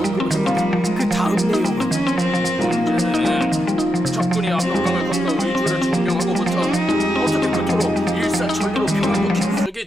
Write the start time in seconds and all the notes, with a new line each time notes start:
Already playing: F3 C#4 A#4 D#5
0.04 G3, shaker
0.20 C4
0.31 D#3 G3, shaker
0.45 F3 A#3 C4 D#4 F4, shaker
0.53 F3 F4
0.58 shaker
0.73 F3
0.84 F3 G#3, shaker
0.99 G3, shaker
1.11 F3, shaker
1.26 D#4
1.33 C4
1.37 F3 A#3, shaker
1.53 D#4, shaker
1.64 G3, shaker
1.80 C4, shaker
1.91 D#3 C#4, shaker
2.07 C4, shaker
2.18 F3 C4, shaker
2.33 F3, shaker
2.44 F3, shaker
2.59 F3 G3 A#3 D#4 F4, shaker
2.71 F3 A#3, shaker
2.87 D#4
2.98 F3, shaker
3.14 D#4, shaker
3.23 F3 G3 A#3 D#4 F4, shaker
3.41 C4, shaker
3.52 D#3, shaker
3.67 G3, shaker
3.78 D#4, shaker
3.94 F3, shaker
4.05 C3, shaker
4.20 F3, shaker
4.31 F3, shaker
4.47 F3
4.54 G4
4.58 F3 C4, shaker
4.74 F2 G3 G#3 D#4 G4, shaker
4.85 F3, shaker
5.01 D#4
5.12 F3 C#4, shaker
5.28 D#4, shaker
5.39 G3 C4, shaker
5.55 C4
5.66 D#3, shaker
5.81 C4, shaker
5.93 F3 A#3, shaker
6.08 F3, shaker
6.19 F3 D#5, shaker
6.35 G3, shaker
6.46 F3 C4, shaker
6.62 D#4, shaker
6.73 F3 D#4, shaker
6.88 F2 G#3 D#4 G4, shaker
7.00 G3, shaker
7.16 C4
7.27 D#3, shaker
7.42 C4, shaker
7.51 F2 F3 G#3 D#4, shaker
7.55 G4
7.69 F3, shaker
7.80 F3, shaker
7.96 G3, shaker
8.07 F3, shaker
8.23 D#4, shaker
8.34 F3, shaker
8.49 D#4, shaker
8.60 G3, riser, shaker
8.76 C4
8.87 D#3 G3, shaker
9.03 F2 G#3 C4 D#4 G4, shaker
9.14 F3, shaker
9.30 F3 F5
9.41 F3 G#3, shaker
9.57 G3, shaker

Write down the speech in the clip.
언급을 했는데 그 다음 내용은 음, 문제는 적군이 압록강을 건너 의주를 점령하고부터 어떻게 그토록 일사천리로 평안도 깊숙이